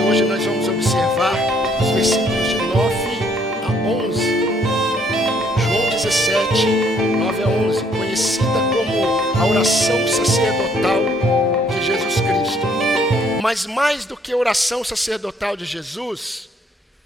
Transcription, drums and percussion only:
0.86 bodhran medium
1.03 bodhran soft
1.17 bodhran medium
1.33 bodhran medium
1.49 bodhran medium
1.65 bodhran medium
1.80 bodhran medium
1.97 bodhran soft
2.12 bodhran medium
2.27 bodhran medium
2.59 bodhran medium
2.75 bodhran medium
2.91 bodhran soft
3.06 bodhran medium
3.21 bodhran medium
3.37 bodhran medium
3.53 bodhran medium
3.68 bodhran medium
3.85 bodhran soft
4.00 bodhran medium
4.16 bodhran medium
4.47 bodhran soft
4.63 bodhran medium
4.79 bodhran soft
4.95 bodhran soft
5.09 bodhran medium
5.26 bodhran medium
5.41 bodhran medium
5.57 bodhran medium
5.73 bodhran soft
5.88 bodhran medium
6.03 bodhran medium
6.35 bodhran soft
6.51 bodhran medium
6.67 bodhran soft
6.82 bodhran medium
6.97 bodhran medium
7.14 bodhran medium
7.30 bodhran medium
7.46 bodhran medium
7.62 bodhran soft
7.77 bodhran medium
7.93 bodhran medium
8.25 bodhran soft
8.41 bodhran medium
8.58 bodhran soft
8.72 bodhran medium
8.88 bodhran medium
9.04 bodhran medium
9.19 bodhran medium
9.34 bodhran medium
9.50 bodhran soft
9.66 bodhran medium
9.81 bodhran medium
10.13 bodhran medium
10.28 bodhran medium
10.45 bodhran soft
10.60 bodhran medium
10.74 bodhran medium
10.92 bodhran medium
11.07 bodhran medium
11.23 bodhran medium
11.40 bodhran soft
11.54 bodhran medium
11.69 bodhran medium
12.01 bodhran medium
12.17 bodhran medium
12.33 bodhran soft
12.48 bodhran medium
12.64 bodhran medium
12.95 bodhran medium
13.10 bodhran medium
13.27 bodhran soft

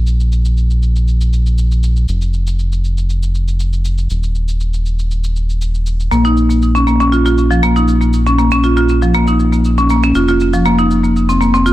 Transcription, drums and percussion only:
0.07 shaker medium
0.20 shaker soft
0.32 shaker soft
0.45 shaker medium
0.57 shaker soft
0.71 shaker soft
0.83 shaker soft
0.96 shaker soft
1.08 shaker soft
1.21 shaker medium
1.33 shaker soft
1.46 shaker soft
1.58 shaker medium
1.72 shaker soft
1.83 shaker medium
1.96 shaker soft
2.08 shaker medium
2.22 shaker soft
2.34 shaker soft
2.47 shaker medium
2.59 shaker soft
2.72 shaker soft
2.84 shaker soft
2.97 shaker soft
3.10 shaker soft
3.23 shaker medium
3.35 shaker soft
3.48 shaker soft
3.60 shaker medium
3.73 shaker soft
3.85 shaker medium
3.98 shaker soft
4.10 shaker medium
4.23 shaker soft
4.35 shaker soft
4.48 shaker medium
4.60 shaker soft
4.74 shaker soft
4.86 shaker soft
4.99 shaker soft
5.11 shaker soft
5.24 shaker medium
5.36 shaker soft
5.50 shaker soft
5.62 shaker medium
5.75 shaker soft
5.87 shaker medium
6.00 shaker soft
6.12 shaker medium
6.25 shaker soft
6.37 shaker soft
6.50 shaker medium
6.62 shaker soft
6.76 shaker soft
6.87 shaker soft
7.01 shaker soft
7.13 shaker soft
7.26 shaker medium
7.38 shaker medium
7.51 shaker medium
7.63 shaker medium
7.76 shaker medium
7.88 shaker medium
8.01 shaker soft
8.13 shaker medium
8.27 shaker medium
8.39 shaker soft
8.52 shaker medium
8.64 shaker medium
8.77 shaker medium
8.89 shaker medium
9.02 shaker medium
9.14 shaker medium
9.27 shaker medium
9.40 shaker medium
9.53 shaker medium
9.65 shaker medium
9.78 shaker medium
9.90 shaker medium
10.03 shaker soft
10.15 shaker medium
10.28 shaker medium
10.40 shaker medium
10.53 shaker medium
10.65 shaker soft
10.79 shaker soft
10.91 shaker medium
11.04 shaker medium
11.16 shaker medium
11.29 shaker medium
11.41 shaker medium
11.55 shaker medium
11.66 shaker medium

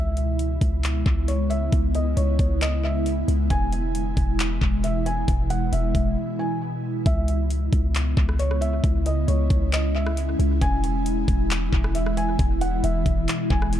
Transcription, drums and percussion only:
0.17 closed hi-hat medium
0.39 closed hi-hat medium
0.61 kick medium
0.61 closed hi-hat medium
0.84 clap loud
0.84 closed hi-hat medium
1.06 kick loud
1.28 closed hi-hat medium
1.51 closed hi-hat medium
1.72 kick loud
1.72 closed hi-hat medium
1.95 closed hi-hat medium
2.17 closed hi-hat medium
2.39 kick medium
2.39 closed hi-hat medium
2.62 clap loud
2.62 closed hi-hat medium
3.06 closed hi-hat medium
3.28 closed hi-hat medium
3.50 kick loud
3.50 closed hi-hat medium
3.73 closed hi-hat medium
3.95 closed hi-hat medium
4.17 kick medium
4.17 closed hi-hat medium
4.39 clap loud
4.39 closed hi-hat medium
4.62 kick loud
4.84 closed hi-hat medium
5.06 closed hi-hat medium
5.28 kick loud
5.28 closed hi-hat medium
5.50 closed hi-hat medium
5.73 closed hi-hat medium
5.95 kick medium
5.95 closed hi-hat medium
7.06 kick loud
7.06 closed hi-hat medium
7.28 closed hi-hat medium
7.50 closed hi-hat medium
7.73 kick medium
7.73 closed hi-hat medium
7.95 clap loud
7.95 closed hi-hat medium
8.17 kick loud
8.29 cross-stick loud
8.39 closed hi-hat medium
8.51 cross-stick medium
8.62 closed hi-hat medium
8.84 kick loud
8.84 closed hi-hat medium
9.06 closed hi-hat medium
9.28 closed hi-hat medium
9.50 kick loud
9.50 closed hi-hat medium
9.73 clap loud
9.73 closed hi-hat medium
10.07 cross-stick loud
10.17 closed hi-hat medium
10.40 closed hi-hat medium
10.61 kick loud
10.61 closed hi-hat medium
10.84 closed hi-hat medium
11.06 closed hi-hat medium
11.28 kick medium
11.28 closed hi-hat medium
11.51 clap loud
11.51 closed hi-hat medium
11.73 kick loud
11.84 cross-stick loud
11.95 closed hi-hat medium
12.06 cross-stick medium
12.17 closed hi-hat medium
12.39 kick loud
12.39 closed hi-hat medium
12.61 closed hi-hat medium
12.84 closed hi-hat medium
13.06 kick medium
13.06 closed hi-hat medium
13.28 clap loud
13.28 closed hi-hat medium
13.50 kick loud
13.62 cross-stick loud
13.73 closed hi-hat medium

